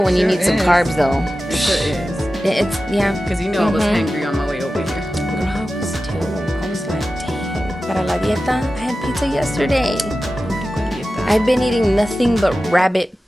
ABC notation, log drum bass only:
X:1
M:4/4
L:1/16
Q:"Swing 16ths" 1/4=112
K:Bdor
V:1 name="Log drum bass" clef=bass
z3 B,,,3 A,,,2 B,,,3 B,,, =G,,,2 =F,,,2 | z3 F,,,3 F,,,2 A,,,3 F,,, z4 | z3 E,,3 D,,2 E,,3 E,, B,,,2 D,,2 | z3 D,,3 D,,2 E,,3 D,, z B,,, D,, B,,, |
z3 B,,,3 A,,,2 B,,,3 B,,, =G,,,2 =F,,,2 | z3 F,,,3 F,,,2 A,,,3 F,,, z4 |]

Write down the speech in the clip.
It when you sure need some carbs, though. it sure is. It's yeah, Because you know I was Mm-hmm. hangry on my way over here. girl. I was too. I was like, dang. Para la dieta, I had pizza yesterday. Hombre, ¿cuál dieta? I've been eating nothing but rabbit